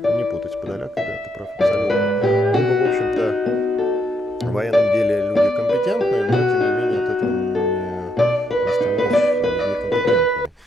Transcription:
Already playing: E3 E4
0.04 D5
0.66 E2
0.97 E5
1.59 F#2 D5
1.90 G#2 B4
2.21 A2 G4
2.54 B2 F#4
2.85 D#4
3.16 D#4
3.46 B3
3.79 A4
4.41 B2
4.73 D5
5.35 B3 D5
5.69 B4
6.00 G4
6.29 B2 F#4
6.61 D#4
6.93 D#4
7.22 B3
7.55 A4
8.17 B2 D5
8.50 B4
8.67 D5
8.80 D#4
8.98 B4
9.10 B3 D5
9.44 B4
9.59 D5
9.92 B4
10.05 E2 B4

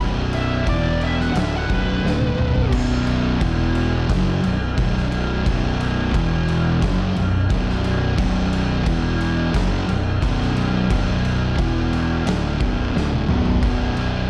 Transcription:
0.00 B0 B1 F#2 B2
0.33 E5, crash
0.67 E1 E2 B2 E3 D5, kick, crash
1.01 E5, crash
1.20 F#5, snare
1.35 D1 D2 A2 D3 E5, snare, crash
1.56 F#5
1.70 B0 B1 F#2 B2 B4, kick, crash
2.03 D1 D2 A2 D3, snare
2.21 high tom
2.38 B0 B1 F#2 B2, mid tom
2.56 floor tom
2.71 B0 B1 F#2 B2, kick, crash
3.07 crash
3.41 E1 E2 B2 E3, kick, crash
3.75 crash
4.09 F#1 F#2 C#3 F#3, kick, snare, crash
4.43 B0 B1 F#2, crash
4.77 B0 B1 F#2 B2, kick, crash
4.97 snare
5.12 crash
5.45 B0 B1 F#2 B2, kick, crash
5.80 crash
6.13 E1 E2 B2 E3, kick, crash
6.48 crash
6.82 F#1 F#2 C#3 F#3, kick, snare, crash
7.16 B0 B1 F#2, crash
7.50 B0 B1 F#2 B2, kick, crash
7.69 snare
7.84 crash
8.17 B0 B1 F#2 B2, kick, crash
8.53 crash
8.86 E1 E2 B2 E3, kick, crash
9.21 crash
9.53 F#1 F#2 C#3 F#3, kick, snare, crash
9.88 B0 B1 F#2, crash
10.22 B0 B1 F#2 B2, kick, crash
10.42 snare
10.57 crash
10.90 B0 B1 F#2 B2, kick, crash
11.25 crash
11.58 E1 E2 B2 E3, kick, crash
11.93 crash
12.27 D1 D2 A2 D3, snare, crash
12.60 B0 B1 F#2 B2, kick, crash
12.95 D1 D2 A2 D3, snare
13.12 high tom
13.28 B0 B1 F#2 B2, mid tom
13.45 floor tom
13.63 B0 B1 F#2 B2, kick, crash
13.97 crash

